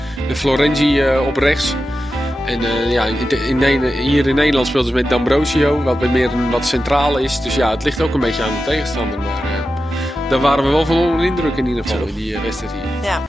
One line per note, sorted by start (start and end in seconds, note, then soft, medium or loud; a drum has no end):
0.00 0.14 A1 medium
0.00 0.15 C4 medium
0.00 0.15 E4 medium
0.17 0.38 D2 loud
0.17 0.32 C4 medium
0.17 0.32 E4 medium
0.17 0.32 A4 medium
0.17 0.32 C5 medium
0.40 0.82 G1 loud
0.40 1.11 B3 medium
0.40 1.11 E4 loud
0.66 0.80 B3 medium
0.66 0.81 D4 medium
0.66 0.81 G4 medium
0.66 0.81 B4 medium
0.89 1.30 B1 loud
1.14 2.14 G3 medium
1.14 1.29 B3 medium
1.14 2.12 D4 medium
1.14 1.29 D4 medium
1.14 1.30 G4 medium
1.14 1.30 B4 medium
1.39 1.60 C2 loud
1.64 1.84 A1 medium
1.64 1.78 C4 loud
1.64 1.78 E4 medium
1.64 1.78 G4 loud
1.64 1.79 C5 medium
1.87 2.09 B1 medium
2.11 2.33 D2 medium
2.11 2.27 C4 medium
2.11 2.36 C4 medium
2.11 2.35 E4 medium
2.11 2.27 E4 medium
2.11 2.27 G4 medium
2.11 2.28 C5 medium
2.33 2.62 D4 medium
2.33 2.60 G4 loud
2.38 2.78 G1 loud
2.59 2.76 B3 medium
2.59 2.76 D4 medium
2.59 3.07 G4 medium
2.59 2.76 G4 medium
2.59 3.06 B4 loud
2.59 2.76 B4 medium
2.85 3.26 B1 medium
3.08 3.24 B3 medium
3.08 3.24 D4 medium
3.08 3.59 E4 medium
3.08 3.25 G4 medium
3.08 3.58 A4 loud
3.08 3.25 B4 medium
3.33 3.55 A1 loud
3.57 3.79 B1 loud
3.57 3.73 C4 medium
3.57 3.73 E4 medium
3.57 3.82 G4 medium
3.57 3.73 A4 medium
3.57 3.81 B4 loud
3.57 3.73 C5 loud
3.80 4.04 A1 medium
3.80 4.19 E4 medium
3.80 4.18 A4 loud
4.07 4.27 D2 medium
4.07 4.21 C4 medium
4.07 4.22 E4 loud
4.07 4.22 A4 loud
4.07 4.22 C5 loud
4.29 4.72 G1 loud
4.29 4.73 B3 medium
4.29 4.73 E4 medium
4.56 4.70 B3 medium
4.56 4.71 D4 medium
4.56 4.71 G4 medium
4.56 4.71 B4 medium
4.80 5.21 B1 medium
5.04 5.19 B3 medium
5.04 5.26 B3 medium
5.04 5.26 D4 medium
5.04 5.19 D4 medium
5.04 5.19 G4 medium
5.04 5.20 B4 medium
5.27 5.50 C2 medium
5.27 5.98 C4 medium
5.27 5.98 E4 loud
5.53 5.73 D2 loud
5.53 5.68 C4 medium
5.53 5.68 E4 medium
5.53 5.68 G4 medium
5.53 5.68 C5 medium
5.77 5.99 E2 medium
6.01 6.21 D2 medium
6.01 6.16 C4 medium
6.01 6.16 E4 medium
6.01 6.24 E4 medium
6.01 6.16 G4 loud
6.01 6.25 G4 loud
6.01 6.16 C5 loud
6.25 6.66 G1 loud
6.25 6.70 B3 medium
6.25 6.70 E4 loud
6.50 6.64 B3 medium
6.50 6.65 D4 medium
6.50 6.65 G4 medium
6.50 6.65 B4 medium
6.73 7.15 B1 medium
6.73 7.15 B3 medium
6.73 7.16 D4 medium
6.99 7.14 B3 medium
6.99 7.14 D4 medium
6.99 7.14 G4 medium
6.99 7.14 B4 medium
7.15 7.22 F#4 medium
7.22 7.44 A1 loud
7.22 7.96 C4 medium
7.22 7.96 E4 loud
7.48 7.68 B1 loud
7.48 7.62 C4 medium
7.48 7.63 E4 medium
7.48 7.63 A4 loud
7.48 7.63 C5 loud
7.72 7.94 A1 medium
7.97 8.17 D2 medium
7.97 8.11 C4 medium
7.97 8.11 E4 medium
7.97 8.12 A4 medium
7.97 8.12 C5 loud
8.20 8.62 G1 loud
8.20 8.90 B3 loud
8.20 8.90 E4 loud
8.46 8.60 B3 medium
8.46 8.60 D4 medium
8.46 8.60 G4 medium
8.46 8.60 B4 medium
8.69 9.10 B1 medium
8.94 9.08 B3 medium
8.94 9.17 B3 medium
8.94 9.08 D4 medium
8.94 9.17 D4 loud
8.94 9.09 G4 medium
8.94 9.09 B4 medium
9.17 9.39 C2 loud
9.17 9.43 C4 medium
9.17 9.43 E4 loud
9.42 9.62 D2 loud
9.42 9.65 B3 medium
9.42 9.57 C4 medium
9.42 9.65 D4 loud
9.42 9.57 E4 loud
9.42 9.57 G4 loud
9.42 9.58 C5 loud
9.66 10.08 E2 medium
9.66 10.14 G3 medium
9.66 10.14 C4 medium
9.91 10.05 C4 medium
9.91 10.06 E4 medium
9.91 10.06 G4 medium
9.91 10.06 C5 loud
10.15 10.56 G1 loud
10.15 10.60 B3 medium
10.15 10.60 E4 loud
10.40 10.54 B3 medium
10.40 10.55 D4 medium
10.40 10.55 G4 loud
10.40 10.55 B4 medium
10.63 11.04 B1 loud
10.63 10.89 B3 medium
10.63 10.89 D4 loud
10.89 11.87 A3 medium
10.89 11.03 B3 medium
10.89 11.86 C4 medium
10.89 11.03 D4 medium
10.89 11.03 G4 medium
10.89 11.04 B4 medium
11.12 11.34 A1 loud
11.37 11.57 F#1 medium
11.37 11.52 C4 medium
11.37 11.52 E4 medium
11.37 11.52 A4 medium
11.37 11.52 C5 medium
11.61 11.83 G1 medium
11.85 12.06 D2 loud
11.85 12.00 C4 medium
11.85 12.00 E4 loud
11.85 12.00 A4 loud
11.85 12.01 C5 loud
12.10 12.31 G1 loud
12.35 12.55 A1 loud
12.35 12.49 B3 medium
12.35 12.49 D4 medium
12.35 12.57 E4 medium
12.35 12.56 G4 loud
12.35 12.50 G4 medium
12.35 12.50 B4 loud
12.57 12.80 G1 medium
12.57 13.07 B3 medium
12.57 13.07 D4 medium
12.57 muted clean electric guitar stroke soft
12.83 13.04 D2 loud
12.83 12.98 B3 medium
12.83 12.98 D4 medium
12.83 12.98 G4 medium
12.83 12.98 B4 medium
13.06 13.26 C2 loud
13.06 13.26 C4 medium
13.06 13.26 E4 loud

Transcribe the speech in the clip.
Met Florenzi eh, op rechts. En eh, ja, in, in, hier in Nederland speelden ze met D'Ambrosio, wat weer meer een wat centraal is. Dus ja, het ligt ook een beetje aan de tegenstander. Maar eh, daar waren we wel van onder de indruk in ieder geval Zo. in die wedstrijd hier. Ja.